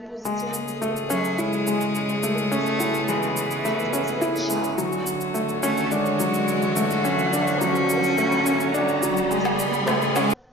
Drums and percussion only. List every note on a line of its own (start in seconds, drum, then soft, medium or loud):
0.25 shaker soft
0.40 shaker soft
0.54 shaker medium
0.68 shaker soft
0.82 shaker soft
0.97 shaker soft
1.10 shaker medium
1.25 shaker soft
1.39 shaker soft
1.53 shaker soft
1.67 shaker medium
1.81 shaker soft
1.95 shaker soft
2.09 shaker soft
2.23 shaker medium
2.38 shaker soft
2.52 shaker soft
2.66 shaker soft
2.80 shaker medium
2.94 shaker soft
3.09 shaker soft
3.23 shaker soft
3.37 shaker medium
3.51 shaker soft
3.65 shaker soft
3.79 shaker soft
3.94 shaker medium
4.08 shaker soft
4.22 shaker soft
4.36 shaker soft
4.50 shaker medium
4.64 shaker soft
4.78 shaker soft
4.92 shaker soft
5.07 shaker medium
5.21 shaker soft
5.35 shaker soft
5.49 shaker soft
5.63 shaker medium
5.77 shaker soft
5.91 shaker soft
6.06 shaker soft
6.20 shaker medium
6.34 shaker soft
6.48 shaker soft
6.62 shaker soft
6.76 shaker medium
6.91 shaker soft
7.05 shaker soft
7.19 shaker soft
7.33 shaker medium
7.47 shaker soft
7.61 shaker soft
7.75 shaker soft
7.90 shaker medium
8.04 shaker soft
8.18 shaker soft
8.32 shaker soft
8.46 shaker medium
8.60 shaker soft
8.75 shaker soft
8.88 shaker soft
9.03 shaker medium
9.17 shaker soft
9.31 shaker soft
9.45 low woodblock medium
9.45 shaker soft
9.59 shaker medium
9.74 shaker soft
9.88 cross-stick medium
9.88 shaker soft
10.02 shaker soft
10.16 low woodblock medium
10.16 shaker medium
10.30 shaker soft